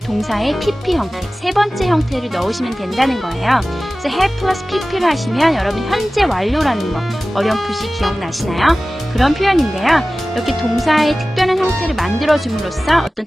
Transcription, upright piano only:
0.50 E3 G#3 A#3 D#4 F#4
1.71 F#3 G#3 B3 D#4 G#4
3.62 F3 A#3 B3 D4 G#4
4.41 F#3 A#3 C#4 D#4 A#4
4.69 F#3 A#3 C#4 D#4 A#4
5.11 G#3 A#3 C#4 E4 A#4
5.71 G3 B3 C#4 E4 G4
6.81 G#3 B3 D#4 F#4 A#4
7.21 G#3 B3 D#4 F#4 G#4
8.41 G#3 B3 D4 E4 A#4

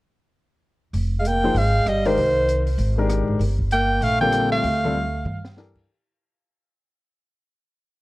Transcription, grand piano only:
1.44 F3 A#3 D#4 G#4 C5
2.05 D#3 G#3 D4 G4 A#4
2.97 D#3 G#3 D4 G4 A#4
4.21 D3 G3 C4 F4 A4
4.84 D3 G3 C4 F4 A4
5.57 E3 D4 G4 A4 A#4

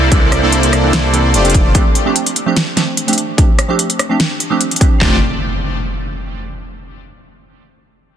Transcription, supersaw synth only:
0.12 A#3 E4 A4 C5 D5
0.43 A#3 E4 A4 C5 D5
1.34 A3 F4 G4 C5 D5
5.01 A3 F4 G4 C5 D5

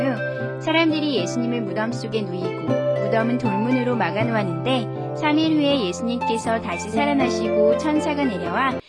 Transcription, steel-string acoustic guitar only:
Already playing: C3 G3 C4 E4
0.40 C3
0.90 G3
1.17 C3 E4
1.67 C4
1.91 C3
2.41 E4
2.67 C3 C4
3.43 C3
3.92 G3
4.19 C3 E4
4.69 C4
4.96 D3
5.43 E3
5.70 F2 C4
6.44 F2
6.93 A3
7.19 F2 F4
7.69 C4
7.96 F2
8.46 F4
8.70 F2 C4

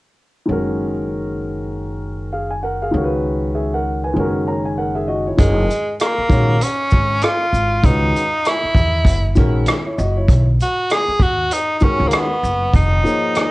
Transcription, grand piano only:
0.46 D#3 G#3 C#4
0.50 F#4 A#4
2.32 G#4 F5
2.51 G#5
2.63 A#4 F#5
2.82 G#4 F5
2.91 D#3 G#3 C#4
2.96 F#4 A#4
3.04 B4
3.55 G#4 E5
3.74 A#4 F#5
4.04 B4 G#5
4.14 D#3 G#3 C#4
4.19 F#4 A#4
4.48 C#5 A#5
4.66 G#5
4.78 A#4 F#5
4.95 G#4 E5
5.08 F#4 D#5
5.27 E4 C#5
5.37 D#3 G#3 C#4 F#4 A#4
6.29 D#3 G#3 C#4 F#4 C#5
7.83 D#3 G#3 C#4 F#4 B4
9.35 D#3 G#3 C#4 F#4 A#4
9.86 E4 C#5
9.98 F#4 D#5
10.17 E4 C#5
11.81 D#3 G#3 C#4 F#4 A#4
13.03 F3 A#3 D#4 G#4 C#5

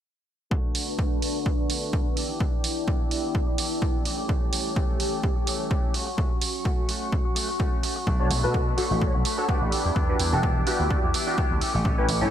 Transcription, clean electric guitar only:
0.51 A3 D4 F#4
0.98 A3 D4 F#4
1.21 A3 D4 F#4
1.58 D4 F#4
1.69 A3 D4 F#4
1.92 A3
2.16 E3 B3 D4 G4
2.29 B3 D4 G4
2.39 E3 B3 D4
2.53 B3 D4 G4
2.87 E3 B3 D4 G4
3.10 E3 B3 D4 G4
3.47 B3 D4 G4
3.57 E3 B3 D4 G4
3.81 E3 B3 D4 G4
4.04 E3 A3 C#4 G4
4.18 A3 C#4 G4
4.28 E3 C#4 G4
4.75 E3 A3 C#4 G4
4.99 E3 A3 C#4 G4
5.36 A3 C#4 G4
5.46 E3 A3 C#4 G4
5.70 E3 A3 C#4 G4
5.93 A3 C#4 F#4
6.07 C#4 F#4
6.17 A3 C#4 F#4
6.30 C#4 F#4
6.65 A3 C#4 F#4
6.88 A3 C#4 F#4
7.25 C#4 F#4
7.35 A3 C#4 F#4
7.49 C#4 F#4
7.59 A3 C#4 F#4
7.83 A3 C#4 F#4
7.96 C#4 F#4
8.07 A3 D4 F#4
8.54 A3 D4 F#4
8.77 A3 D4 F#4
9.14 D4 F#4
9.24 A3 D4 F#4
9.38 D4 F#4
9.48 A3 D4 F#4
9.71 E3 B3 D4 G4
9.85 B3 D4 G4
9.95 E3 B3 D4 G4
10.43 E3 B3 D4 G4
10.66 E3 B3 D4 G4
11.03 B3 D4 G4
11.13 E3 B3 D4 G4
11.37 E3 B3 D4 G4
11.61 E3 A3 C#4 G4
11.74 A3 C#4 G4
11.85 E3 A3 C#4 G4
11.97 A3 C#4 G4

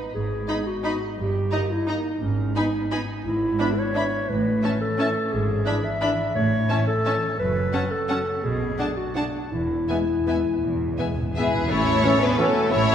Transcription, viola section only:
0.48 D#4
0.83 D#4
1.52 D#4
1.88 D#4
2.55 D#4
2.92 D#4
3.59 D4
3.94 D4
4.63 C#4
4.98 C#4
5.66 D4
6.02 D4
6.70 C#4
7.06 C#4
7.74 C#4
8.09 C#4
8.79 D4
9.16 D4
9.89 B3
10.27 B3
10.99 B3
11.37 B3
12.04 E3 C#4
12.39 E3 C#4

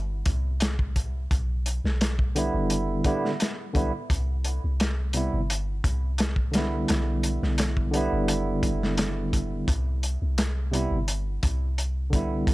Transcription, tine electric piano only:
2.35 D3 G3 B3 E4
3.05 D3 G3 B3 E4
3.74 D3 G3 B3 E4
5.14 C3 G3 B3 E4
6.51 D3 G3
6.56 B3 E4
7.91 D3 G3
7.95 B3 E4
10.71 C3 G3 B3 E4
12.10 D3 G3
12.14 B3 E4

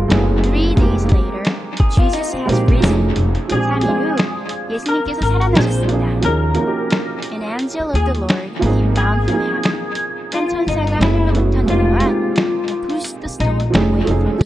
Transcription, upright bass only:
0.10 F#1
0.77 F1
2.33 muted upright bass stroke
2.48 A#1
2.82 F1
3.16 F1
3.50 A#1
5.06 muted upright bass stroke
5.21 G#1
5.55 A#1
6.23 D#2
7.79 muted upright bass stroke
7.93 D#2
8.62 G#1
10.52 muted upright bass stroke
10.67 G1
11.01 F#1
11.69 F1
13.25 muted upright bass stroke
13.40 A#1
13.73 F1
14.07 F1

